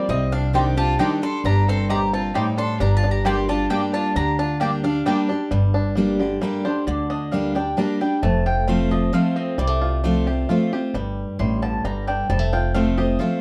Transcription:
Already playing: G3 G4
0.09 C2 C3 C4 D#5
0.32 D4 F5
0.53 D#3 G3 C4 D4 D#4 G4 D5 G5 C6
0.77 D4 F4 G4 A5
0.99 D#3 G3 D4 D#4 G4 D5 G5 C6
1.22 G3 D4 G4 A4 C6
1.44 G1 G2 D4 G4 A#5
1.68 C4 A4 C6
1.89 A#2 D#4 G4 D5 A#5 C6
2.13 C4 F4 A5
2.34 A2 G3 D#4 G4 D5 G5 C6
2.57 D4 A4 C6
2.79 G1 G2 D4 G4 A#5
2.96 F4 A5
3.04 D4
3.09 G4 A#5
3.25 G3 A#3 D4 G4 D5 G5 C6
3.48 D4 F4 G4 A5
3.70 G3 A#3 D4 G4 D5 G5
3.93 D4 F4 A5
4.16 D2 D3 D4 G4 A#5
4.39 D4 F4 A5
4.60 G3 A#3 D4 G4 D5 G5
4.84 D4 G4 F5
5.05 G3 A#3 D4 G4 D5 G5
5.29 D4 G4
5.51 G1 G2 G3
5.74 D4
5.95 G3 A#3 D4 G4
6.19 D3 D4 G4
6.41 G3 A#3 D4 G4 A#4
6.65 D4 G4 C5
6.87 D2 D3 D5
7.10 D4 D#5
7.32 G3 A#3 D4 G4 F5
7.55 D4 G4 G5
7.77 G3 A#3 D4 G4 A#5
8.01 G3 D4 G4 G5
8.23 F1 F2 A3 A5
8.46 F4 G5
8.68 F3 A3 C4 F4 F5
8.91 F3 C4 F4 D#5
9.13 F3 A3 C4 F4 F5
9.36 C4 D#5
9.58 C2 C3 G3 D5
9.67 A3
9.82 F4
10.04 F3 A3 C4 F4
10.27 C4 F4 G4
10.49 F3 A3 C4 F4
10.73 C4 F4 G4
10.94 G1 G2 G3
11.39 A1 A2 G3 C6
11.62 D3 A5
11.84 G1 G2 G3 A#5
12.07 D4 G5
12.29 F1 F2 G3 A5
12.39 A3
12.53 F4 G5
12.74 F3 A3 C4 F4 F5
12.97 C4 F4 G4 D#5
13.19 F3 A3 C4 F4 F5

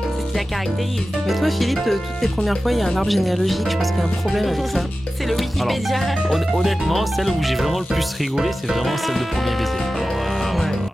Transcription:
Already playing: C2 A#4
0.03 E3 A#3 D4, cowbell, high conga, long guiro
0.19 high conga
0.34 cowbell, high conga, short guiro
0.49 G2, short guiro
0.66 E3 A#3 D4, cowbell, high conga, low conga, long guiro
0.82 high conga
0.97 F2, cowbell, high conga, short guiro
1.13 D4 D5, cowbell, high conga, short guiro
1.28 G3 A3 E4 A4 C5 E5, cowbell, long guiro
1.45 high conga
1.60 cowbell, high conga, short guiro
1.75 C2 F4 A4 C5 F5, cowbell, short guiro
1.92 cowbell, high conga, long guiro
2.08 high conga
2.23 C2, cowbell, high conga, short guiro
2.39 high conga, short guiro
2.55 cowbell, high conga, long guiro
2.69 E3 A#3 D4, high conga
2.86 cowbell, high conga, short guiro
3.01 G2, high conga, short guiro
3.17 cowbell, high conga, low conga, long guiro
3.34 high conga
3.49 F2 E3 A#3 D4, cowbell, high conga, short guiro
3.65 E4 A#4 C5 E5, cowbell, high conga, short guiro
3.80 G3 A3 E4 F4 A4 C5 F5, cowbell, high conga, long guiro
4.12 cowbell, high conga, short guiro
4.27 C2 G4 G5, cowbell, high conga, short guiro
4.43 cowbell, high conga, long guiro
4.60 high conga
4.74 C2, cowbell, high conga, short guiro
4.91 high conga, short guiro
5.07 cowbell, high conga, long guiro
5.22 E3 A#3 D4, high conga
5.38 cowbell, high conga, short guiro
5.53 G2, high conga, short guiro
5.69 cowbell, high conga, low conga, long guiro
5.85 G5, high conga
6.00 F2 F5, cowbell, high conga, short guiro
6.16 D#5, cowbell, high conga, short guiro
6.32 E5, cowbell, long guiro
6.48 F5, high conga
6.64 G#5, cowbell, high conga, short guiro
6.79 C2 G3 A3 E4 A#5, cowbell, short guiro
6.95 A5, cowbell, high conga, long guiro
7.12 G5, high conga
7.27 C2 F5, cowbell, high conga, short guiro
7.43 E5, high conga, short guiro
7.58 C2 A#4 C5 E5, cowbell, high conga, long guiro
7.90 C2 A#4 C5 E5, cowbell, high conga, long guiro
8.37 C2 A#4 C5 E5, cowbell, high conga, long guiro
8.69 C2 A#4 C5 E5, cowbell, high conga, long guiro
8.84 F3 E4 F4 F5, cowbell, high conga, long guiro
9.00 A3 E4 A4 C5, high conga
9.15 cowbell, high conga, short guiro
9.31 C2 F3 C4 F4 F5, cowbell, high conga, short guiro
9.47 cowbell, high conga, long guiro
9.63 A3 A4 C5, high conga
9.78 C2 F3 F4 F5, cowbell, high conga, short guiro
9.95 E3 A#3 E4 E5, high conga, short guiro
10.10 cowbell, high conga, long guiro
10.26 G3 G4 A#4, high conga
10.42 cowbell, high conga, short guiro
10.57 G2 G3 G4 A#4, short guiro
10.73 cowbell, high conga, low conga, long guiro

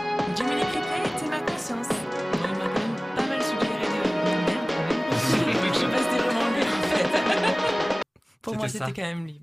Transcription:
Already playing: E2 E3 B3 G#4 G#5, riser
0.19 kick, snare, closed hi-hat
0.40 F#4 F#5, cross-stick, closed hi-hat
0.44 closed hi-hat
0.48 closed hi-hat
0.62 kick, snare, closed hi-hat
0.83 closed hi-hat
1.05 kick, snare, closed hi-hat
1.26 closed hi-hat
1.47 F#2 F#3 C#4 B4, kick, cross-stick, snare, closed hi-hat
1.69 closed hi-hat
1.90 kick, snare, closed hi-hat
2.12 closed hi-hat
2.16 closed hi-hat
2.19 closed hi-hat
2.33 kick, snare, closed hi-hat
2.44 cross-stick
2.55 closed hi-hat
2.66 cross-stick
2.76 kick, snare, closed hi-hat
2.98 closed hi-hat
3.19 G#2 G#3 B3 D#4 A#4 D#5, kick, snare, closed hi-hat
3.40 snare, closed hi-hat
3.62 kick, snare, closed hi-hat
3.83 C#4 C#5, snare, closed hi-hat
3.87 closed hi-hat
3.90 closed hi-hat
4.05 D#4 D#5, kick, snare, closed hi-hat
4.26 snare, closed hi-hat
4.47 kick, snare, closed hi-hat
4.69 C#4 C#5, snare, closed hi-hat
4.90 F#2 F#3 C#4 D#4 B4 D#5, kick, snare, closed hi-hat
5.12 snare, closed hi-hat
5.33 kick, snare, closed hi-hat
5.55 C#4 C#5, snare, closed hi-hat
5.58 closed hi-hat
5.62 closed hi-hat
5.76 D#4 D#5, kick, snare, closed hi-hat
5.98 snare, closed hi-hat
6.19 kick, snare, closed hi-hat
6.40 C#4 C#5, snare, closed hi-hat
6.62 E2 E3 B3 D#4 G#4 D#5, kick, snare, closed hi-hat
6.73 snare
6.83 snare, closed hi-hat
6.94 snare
7.05 D#4 D#5, kick, snare, closed hi-hat
7.16 snare
7.26 snare, closed hi-hat
7.30 closed hi-hat
7.33 snare, closed hi-hat
7.47 D#4 D#5, kick, snare, closed hi-hat
7.59 snare
7.69 snare, closed hi-hat
7.80 snare
7.90 D#4 D#5, kick, snare, closed hi-hat

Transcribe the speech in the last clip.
Jiminy Cricket était ma conscience. Bon, il m'a quand même pas mal suggéré de, de merde quand même. Je sais pas si c'était vraiment lui en fait, hein, mais bon. Pour moi, C'était c'était quand même lui.